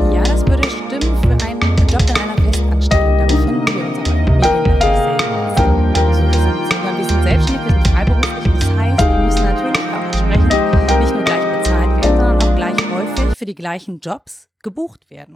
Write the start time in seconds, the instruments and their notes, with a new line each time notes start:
Already playing: analog synth bass A#1, grand piano G#3 C4 D4 F4 D5, analog synth pad G#3 A#3
0.25 closed hi-hat
0.47 kick
0.63 cross-stick, closed hi-hat
1.01 analog synth bass A#1, closed hi-hat
1.23 analog synth bass A#2, kick
1.40 analog synth bass F2, closed hi-hat
1.62 analog synth bass F2, cross-stick
1.78 kick, closed hi-hat
1.89 closed hi-hat
1.99 kick, closed hi-hat
2.07 closed hi-hat
2.15 cross-stick, closed hi-hat
2.38 analog synth bass A#1, kick
2.53 analog synth bass C#2, closed hi-hat
2.91 analog synth bass C2, analog synth pad C3 D#5, grand piano G4 D#5, kick, closed hi-hat
3.29 grand piano D3 D#3 A#3, closed hi-hat
3.67 cross-stick, closed hi-hat
4.05 analog synth bass D#2, closed hi-hat
4.27 analog synth bass C3, kick
4.42 analog synth bass G1, grand piano A#4 G5, closed hi-hat
4.65 analog synth bass G1, kick
4.81 grand piano G#4 F5, closed hi-hat
5.19 cross-stick, closed hi-hat
5.57 analog synth bass D#2, analog synth pad D#3 F4 G5, grand piano F3 G3 D4 A#4 G5, kick, closed hi-hat
5.94 analog synth bass D#2, grand piano A#4 G5, closed hi-hat
6.33 closed hi-hat
6.71 cross-stick, closed hi-hat
7.09 analog synth bass D#2, closed hi-hat
7.31 analog synth bass D#3, kick
7.47 analog synth bass A#1, closed hi-hat
7.69 analog synth bass A#1, kick
7.85 kick, closed hi-hat
8.07 kick
8.23 cross-stick, closed hi-hat
8.45 analog synth bass C2, kick
8.61 analog synth bass F#2, closed hi-hat
8.98 analog synth bass F1, analog synth pad F3 G#3 C4 D#4, grand piano G#3 D#4 G4 G#4 F5, kick, closed hi-hat
9.37 closed hi-hat
9.75 cross-stick, closed hi-hat
10.13 analog synth bass G#1, closed hi-hat
10.35 analog synth bass F2, kick
10.50 analog synth bass C2, grand piano G4 D#5, closed hi-hat
10.73 analog synth bass C2, kick
10.88 grand piano A#4 G5, closed hi-hat
11.26 grand piano G4 D#5, cross-stick, closed hi-hat
11.65 analog synth bass B1, closed hi-hat
12.02 analog synth bass A#1, grand piano G#3 C4 D4 F4 D5, analog synth pad G#3 A#3 D4, closed hi-hat
12.41 closed hi-hat
12.78 cross-stick, closed hi-hat
13.17 analog synth bass A#1, closed hi-hat